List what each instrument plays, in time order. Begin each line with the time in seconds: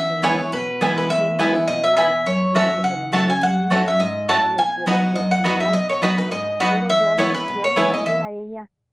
Already playing: steel-string acoustic guitar E2, mandolin E5
0.22 steel-string acoustic guitar E3 G#3 B3 E4, mandolin B3 E4 B4 C#5 G#5, five-string banjo B3 E4
0.39 steel-string acoustic guitar B3 E4
0.52 steel-string acoustic guitar B2, mandolin B4
0.81 steel-string acoustic guitar E3 G#3 B3 E4, mandolin B3 E4 B4 G#5, five-string banjo B3 E4
0.98 mandolin B4
1.10 steel-string acoustic guitar E2, mandolin E5
1.39 steel-string acoustic guitar E3 G#3 B3 E4, mandolin B3 E4 B4 G#5, five-string banjo B3 E4
1.55 steel-string acoustic guitar B3 E4
1.68 steel-string acoustic guitar B2, mandolin D#5
1.84 mandolin E5
1.96 steel-string acoustic guitar E2, mandolin B3 E4 B4 E5 G#5, five-string banjo B3 E4
2.26 steel-string acoustic guitar F#2, mandolin C#5
2.54 steel-string acoustic guitar F#3 A3 C#4 F#4, mandolin A3 F#4 C#5 E5 F#5, five-string banjo A3 C#4 F#4
2.71 steel-string acoustic guitar C#4 F#4
2.84 steel-string acoustic guitar C#3, mandolin F#5
3.12 steel-string acoustic guitar F#3 A3 C#4 F#4, mandolin A3 F#4 C#5 F#5 A5, five-string banjo A3 C#4 F#4
3.28 steel-string acoustic guitar C#4 F#4, mandolin G#5
3.41 steel-string acoustic guitar F#2, mandolin F#5
3.70 steel-string acoustic guitar F#3 A3 C#4 F#4, mandolin A3 F#4 C#5 F#5, five-string banjo A3 C#4 F#4
3.86 steel-string acoustic guitar C#4 F#4, mandolin E5
4.00 steel-string acoustic guitar G#2, mandolin D#5
4.28 steel-string acoustic guitar A2, mandolin A3 F#4 C#5 F#5 A5, five-string banjo A3 C#4 F#4
4.58 steel-string acoustic guitar B2, mandolin G#5
4.86 steel-string acoustic guitar F#3 B3 D#4 F#4, mandolin B3 F#4 D#5 F#5 B5, five-string banjo B3 D#4 F#4
5.15 steel-string acoustic guitar F#2, mandolin D#5
5.31 mandolin F#5
5.44 steel-string acoustic guitar F#3 B3 D#4 F#4, mandolin B3 F#4 D#5 B5, five-string banjo B3 D#4 F#4
5.60 steel-string acoustic guitar D#4 F#4, mandolin E5
5.73 steel-string acoustic guitar B2, mandolin D#5
5.89 mandolin C#5
6.02 steel-string acoustic guitar F#3 B3 D#4 F#4, mandolin B3 F#4 B4 D#5 B5, five-string banjo B3 D#4 F#4
6.18 steel-string acoustic guitar D#4 F#4, mandolin B4
6.31 steel-string acoustic guitar G#2, mandolin D#5
6.60 steel-string acoustic guitar F#2, mandolin B3 F#4 D#5 F#5 B5, five-string banjo B3 D#4 F#4
6.89 steel-string acoustic guitar E2, mandolin E5
7.18 steel-string acoustic guitar E3 G#3 B3 E4, mandolin B3 E4 B4 C#5 G#5, five-string banjo B3 E4
7.34 steel-string acoustic guitar B3 E4, mandolin B4
7.48 steel-string acoustic guitar B2
7.64 mandolin C#5
7.76 steel-string acoustic guitar E3 G#3 B3 E4, mandolin B3 E4 B4 G#5, five-string banjo B3 E4
7.92 steel-string acoustic guitar B3 E4, mandolin D#5
8.06 steel-string acoustic guitar E2, mandolin E5